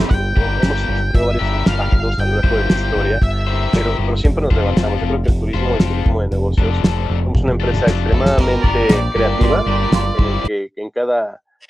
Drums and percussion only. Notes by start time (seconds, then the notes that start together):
0.11 kick, open hi-hat
0.37 kick
0.63 snare, open hi-hat
1.14 kick, open hi-hat
1.66 snare, open hi-hat
1.92 kick
2.18 open hi-hat
2.44 kick
2.70 snare, open hi-hat
3.22 kick, open hi-hat
3.73 snare, open hi-hat
4.25 kick, open hi-hat
4.51 kick
4.77 snare, open hi-hat
5.28 kick, open hi-hat
5.80 snare, open hi-hat
6.06 kick
6.32 open hi-hat
6.58 kick
6.84 snare, open hi-hat
7.35 kick, high tom
7.48 high tom
7.74 mid tom
7.87 snare
8.12 kick
8.26 snare
8.38 kick, crash
8.64 kick
8.89 snare, open hi-hat, tambourine
9.41 kick, open hi-hat
9.92 snare, open hi-hat, tambourine
10.19 kick
10.45 open hi-hat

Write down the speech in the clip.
Eh, hemos sufrido varios impactos a lo largo de la historia, pero, pero siempre nos levantamos. Yo creo que el turismo y turismo de negocios somos una empresa extremadamente creativa en el que, en cada,